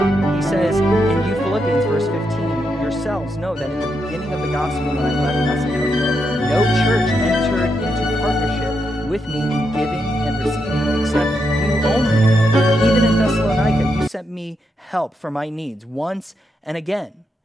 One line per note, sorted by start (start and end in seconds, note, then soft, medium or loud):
0.00 0.61 G1 medium
0.00 0.21 G3 medium
0.21 0.45 D3 medium
0.21 0.45 D4 medium
0.21 0.30 D4 medium
0.21 0.30 G5 medium
0.21 0.30 B5 medium
0.44 0.69 E3 medium
0.44 0.53 D4 medium
0.44 0.69 E4 loud
0.44 0.54 G5 medium
0.44 0.52 B5 medium
0.68 1.35 G1 medium
0.68 0.92 G3 loud
0.68 1.36 E4 medium
0.68 0.92 G4 loud
0.68 1.36 G5 medium
0.68 1.35 B5 medium
0.92 1.16 A3 medium
0.92 1.16 A4 loud
1.16 1.39 B3 medium
1.16 1.39 B4 medium
1.38 2.12 G#1 medium
1.38 1.63 C#4 medium
1.38 2.11 D4 medium
1.38 1.46 C#5 medium
1.38 2.12 F5 medium
1.38 2.10 B5 medium
1.62 1.87 B3 medium
1.62 1.86 B4 medium
1.86 2.11 G#3 medium
1.86 2.11 G#4 medium
2.10 3.34 A1 medium
2.10 3.30 E3 medium
2.10 3.37 C#4 medium
2.10 3.32 E4 medium
2.10 3.34 E5 medium
2.10 3.36 A5 medium
3.56 6.35 D2 medium
3.56 6.35 D3 medium
3.56 4.24 D4 medium
3.56 4.24 F#4 medium
3.56 4.24 D5 medium
3.56 3.65 F#6 medium
3.81 3.89 D6 loud
4.05 4.28 E6 medium
4.26 4.62 D4 medium
4.26 4.97 F#4 medium
4.26 4.97 F#5 medium
4.26 4.75 D6 medium
4.62 4.98 C#4 medium
4.75 4.99 E6 medium
4.99 5.67 B3 medium
4.99 5.67 F#4 medium
4.99 5.67 F#5 medium
4.99 5.23 F#6 loud
5.24 5.47 G6 loud
5.46 5.54 A6 loud
5.68 6.37 B3 medium
5.68 6.38 F#4 medium
5.68 6.39 D5 medium
5.68 5.92 B6 loud
5.93 6.16 G6 loud
6.17 6.40 F#6 loud
6.39 7.08 A1 loud
6.39 7.08 A2 loud
6.39 7.10 C#4 medium
6.39 7.08 F#4 medium
6.39 7.08 F#5 loud
6.39 6.63 A6 loud
6.64 6.87 G6 loud
6.87 7.10 A6 loud
7.09 7.81 G1 medium
7.09 7.81 G2 medium
7.09 7.81 B3 medium
7.09 7.80 E4 medium
7.09 7.81 E5 loud
7.09 7.33 B6 loud
7.33 7.41 G6 loud
7.57 7.65 E6 loud
7.80 9.02 A1 medium
7.80 9.03 A2 medium
7.80 8.52 D4 medium
7.80 8.52 A4 medium
7.80 8.88 F#5 medium
7.80 8.99 F#6 loud
8.54 9.05 C#4 medium
8.54 9.04 A4 medium
9.25 9.84 D2 medium
9.25 9.85 D3 medium
9.25 10.62 F#5 medium
9.25 9.47 F#6 medium
9.50 9.58 D6 loud
9.73 9.84 D4 medium
9.73 9.84 A4 medium
9.73 9.96 E6 medium
9.96 10.54 A1 medium
9.96 10.55 A2 medium
9.96 10.20 D6 medium
10.21 10.43 F#6 medium
10.42 10.54 D4 medium
10.42 10.54 A4 medium
10.42 10.66 E6 medium
10.66 11.23 D2 medium
10.66 11.24 D3 loud
10.66 12.03 D5 medium
10.66 11.12 F#6 loud
11.11 11.23 D4 medium
11.11 11.23 B4 medium
11.11 11.34 A6 loud
11.35 11.93 D2 medium
11.35 11.93 D3 medium
11.35 11.82 B6 loud
11.83 11.93 D4 medium
11.83 11.93 B4 medium
11.83 12.06 F#6 loud
12.05 12.64 A1 loud
12.05 12.64 A2 loud
12.05 13.46 C#5 loud
12.05 12.53 A6 loud
12.53 12.64 C#4 loud
12.53 12.64 F#4 loud
12.53 12.77 G6 loud
12.77 13.37 A1 loud
12.77 13.37 A2 loud
12.77 13.24 F#6 loud
13.25 13.36 C#4 medium
13.25 13.36 G4 medium
13.25 13.49 E6 loud
13.49 14.08 D2 medium
13.49 14.08 D3 medium
13.49 14.08 F#5 medium
13.49 14.08 D6 medium
13.99 14.08 D4 medium
13.99 14.08 F#4 medium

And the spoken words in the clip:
He says, and you Philippians, verse 15, yourselves know that in the beginning of the gospel, when I left Macedonia, no church entered into partnership with me in giving and receiving except you only. Even in Thessalonica, you sent me help for my needs once and again.